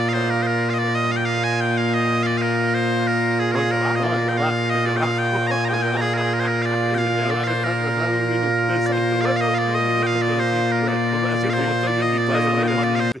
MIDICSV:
0, 0, Header, 1, 2, 480
1, 0, Start_track
1, 0, Tempo, 652174
1, 813, Time_signature, 2, 2, 24, 8
1, 9656, End_track
2, 0, Start_track
2, 0, Title_t, "Bagpipes"
2, 0, Program_c, 0, 109
2, 0, Note_on_c, 0, 46, 89
2, 0, Note_on_c, 0, 58, 89
2, 0, Note_on_c, 0, 65, 89
2, 66, Note_on_c, 0, 77, 96
2, 99, Note_off_c, 0, 77, 0
2, 99, Note_on_c, 0, 72, 96
2, 222, Note_off_c, 0, 72, 0
2, 222, Note_on_c, 0, 70, 82
2, 311, Note_off_c, 0, 70, 0
2, 311, Note_on_c, 0, 72, 90
2, 343, Note_off_c, 0, 72, 0
2, 343, Note_on_c, 0, 70, 90
2, 513, Note_off_c, 0, 70, 0
2, 513, Note_on_c, 0, 77, 72
2, 545, Note_off_c, 0, 77, 0
2, 545, Note_on_c, 0, 75, 72
2, 578, Note_off_c, 0, 75, 0
2, 578, Note_on_c, 0, 74, 105
2, 698, Note_off_c, 0, 74, 0
2, 698, Note_on_c, 0, 75, 102
2, 821, Note_off_c, 0, 75, 0
2, 821, Note_on_c, 0, 77, 106
2, 856, Note_off_c, 0, 77, 0
2, 856, Note_on_c, 0, 79, 88
2, 921, Note_off_c, 0, 79, 0
2, 921, Note_on_c, 0, 77, 102
2, 1058, Note_off_c, 0, 77, 0
2, 1058, Note_on_c, 0, 80, 110
2, 1183, Note_off_c, 0, 80, 0
2, 1183, Note_on_c, 0, 79, 94
2, 1305, Note_off_c, 0, 79, 0
2, 1305, Note_on_c, 0, 77, 92
2, 1428, Note_off_c, 0, 77, 0
2, 1428, Note_on_c, 0, 75, 100
2, 1642, Note_off_c, 0, 75, 0
2, 1642, Note_on_c, 0, 77, 100
2, 1668, Note_off_c, 0, 77, 0
2, 1668, Note_on_c, 0, 74, 100
2, 1749, Note_off_c, 0, 74, 0
2, 1749, Note_on_c, 0, 77, 90
2, 1779, Note_off_c, 0, 77, 0
2, 1779, Note_on_c, 0, 70, 90
2, 2018, Note_off_c, 0, 70, 0
2, 2018, Note_on_c, 0, 72, 104
2, 2261, Note_off_c, 0, 72, 0
2, 2261, Note_on_c, 0, 70, 88
2, 2500, Note_off_c, 0, 70, 0
2, 2500, Note_on_c, 0, 68, 82
2, 2590, Note_off_c, 0, 68, 0
2, 2590, Note_on_c, 0, 70, 89
2, 2616, Note_off_c, 0, 70, 0
2, 2616, Note_on_c, 0, 68, 89
2, 2734, Note_off_c, 0, 68, 0
2, 2734, Note_on_c, 0, 70, 92
2, 2911, Note_off_c, 0, 70, 0
2, 2911, Note_on_c, 0, 75, 72
2, 2971, Note_off_c, 0, 75, 0
2, 2971, Note_on_c, 0, 74, 91
2, 3154, Note_off_c, 0, 74, 0
2, 3154, Note_on_c, 0, 79, 69
2, 3217, Note_off_c, 0, 79, 0
2, 3217, Note_on_c, 0, 77, 94
2, 3458, Note_off_c, 0, 77, 0
2, 3458, Note_on_c, 0, 75, 100
2, 3576, Note_off_c, 0, 75, 0
2, 3576, Note_on_c, 0, 74, 90
2, 3655, Note_off_c, 0, 74, 0
2, 3655, Note_on_c, 0, 79, 80
2, 3697, Note_off_c, 0, 79, 0
2, 3697, Note_on_c, 0, 77, 91
2, 3815, Note_off_c, 0, 77, 0
2, 3815, Note_on_c, 0, 79, 102
2, 4027, Note_off_c, 0, 79, 0
2, 4027, Note_on_c, 0, 82, 99
2, 4055, Note_off_c, 0, 82, 0
2, 4055, Note_on_c, 0, 80, 99
2, 4158, Note_off_c, 0, 80, 0
2, 4158, Note_on_c, 0, 82, 88
2, 4183, Note_off_c, 0, 82, 0
2, 4183, Note_on_c, 0, 79, 88
2, 4222, Note_off_c, 0, 79, 0
2, 4222, Note_on_c, 0, 80, 80
2, 4286, Note_off_c, 0, 80, 0
2, 4286, Note_on_c, 0, 79, 96
2, 4392, Note_off_c, 0, 79, 0
2, 4392, Note_on_c, 0, 82, 93
2, 4423, Note_off_c, 0, 82, 0
2, 4423, Note_on_c, 0, 68, 93
2, 4519, Note_off_c, 0, 68, 0
2, 4519, Note_on_c, 0, 70, 78
2, 4544, Note_off_c, 0, 70, 0
2, 4544, Note_on_c, 0, 68, 78
2, 4664, Note_off_c, 0, 68, 0
2, 4664, Note_on_c, 0, 70, 87
2, 4708, Note_off_c, 0, 70, 0
2, 4708, Note_on_c, 0, 72, 80
2, 4764, Note_off_c, 0, 72, 0
2, 4764, Note_on_c, 0, 70, 83
2, 4874, Note_off_c, 0, 70, 0
2, 4874, Note_on_c, 0, 77, 86
2, 4899, Note_off_c, 0, 77, 0
2, 4899, Note_on_c, 0, 74, 86
2, 5112, Note_off_c, 0, 74, 0
2, 5112, Note_on_c, 0, 79, 88
2, 5136, Note_off_c, 0, 79, 0
2, 5136, Note_on_c, 0, 77, 88
2, 5377, Note_off_c, 0, 77, 0
2, 5377, Note_on_c, 0, 74, 88
2, 5475, Note_off_c, 0, 74, 0
2, 5475, Note_on_c, 0, 77, 84
2, 5501, Note_off_c, 0, 77, 0
2, 5501, Note_on_c, 0, 72, 84
2, 5621, Note_off_c, 0, 72, 0
2, 5621, Note_on_c, 0, 70, 74
2, 6521, Note_off_c, 0, 70, 0
2, 6521, Note_on_c, 0, 74, 77
2, 6566, Note_off_c, 0, 74, 0
2, 6566, Note_on_c, 0, 72, 95
2, 6779, Note_off_c, 0, 72, 0
2, 6779, Note_on_c, 0, 77, 98
2, 6811, Note_off_c, 0, 77, 0
2, 6811, Note_on_c, 0, 74, 98
2, 6893, Note_off_c, 0, 74, 0
2, 6893, Note_on_c, 0, 77, 99
2, 6925, Note_off_c, 0, 77, 0
2, 6925, Note_on_c, 0, 75, 99
2, 7027, Note_off_c, 0, 75, 0
2, 7027, Note_on_c, 0, 77, 92
2, 7054, Note_off_c, 0, 77, 0
2, 7054, Note_on_c, 0, 74, 92
2, 7174, Note_off_c, 0, 74, 0
2, 7174, Note_on_c, 0, 75, 102
2, 7380, Note_off_c, 0, 75, 0
2, 7380, Note_on_c, 0, 79, 102
2, 7408, Note_off_c, 0, 79, 0
2, 7408, Note_on_c, 0, 77, 102
2, 7520, Note_off_c, 0, 77, 0
2, 7520, Note_on_c, 0, 74, 98
2, 7650, Note_off_c, 0, 74, 0
2, 7650, Note_on_c, 0, 72, 103
2, 7887, Note_off_c, 0, 72, 0
2, 7887, Note_on_c, 0, 70, 78
2, 8005, Note_off_c, 0, 70, 0
2, 8005, Note_on_c, 0, 74, 96
2, 8464, Note_off_c, 0, 74, 0
2, 8464, Note_on_c, 0, 77, 93
2, 8489, Note_off_c, 0, 77, 0
2, 8489, Note_on_c, 0, 72, 93
2, 8735, Note_off_c, 0, 72, 0
2, 8735, Note_on_c, 0, 74, 106
2, 8846, Note_off_c, 0, 74, 0
2, 8846, Note_on_c, 0, 75, 91
2, 8963, Note_off_c, 0, 75, 0
2, 8963, Note_on_c, 0, 74, 94
2, 9089, Note_off_c, 0, 74, 0
2, 9089, Note_on_c, 0, 75, 89
2, 9296, Note_off_c, 0, 75, 0
2, 9296, Note_on_c, 0, 79, 98
2, 9328, Note_off_c, 0, 79, 0
2, 9328, Note_on_c, 0, 77, 98
2, 9449, Note_off_c, 0, 77, 0
2, 9449, Note_on_c, 0, 74, 90
2, 9535, Note_off_c, 0, 74, 0
2, 9535, Note_on_c, 0, 77, 101
2, 9567, Note_off_c, 0, 77, 0
2, 9567, Note_on_c, 0, 72, 101
2, 9656, Note_off_c, 0, 46, 0
2, 9656, Note_off_c, 0, 58, 0
2, 9656, Note_off_c, 0, 65, 0
2, 9656, Note_off_c, 0, 72, 0
2, 9656, End_track
0, 0, End_of_file